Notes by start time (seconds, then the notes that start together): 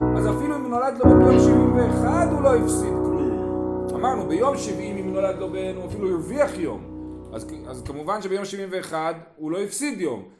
Already playing: B1 B4
1.03 B1 F#2 F#3 B3 D#4 F#4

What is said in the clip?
אז אפילו אם נולד לו בן ביום שבעים ואחד הוא לא הפסיד כלום. אמרנו ביום שבעים אם נולד לו בן הוא אפילו הרוויח יום. אז, אז כמובן שביום שבעים ואחד הוא לא הפסיד יום.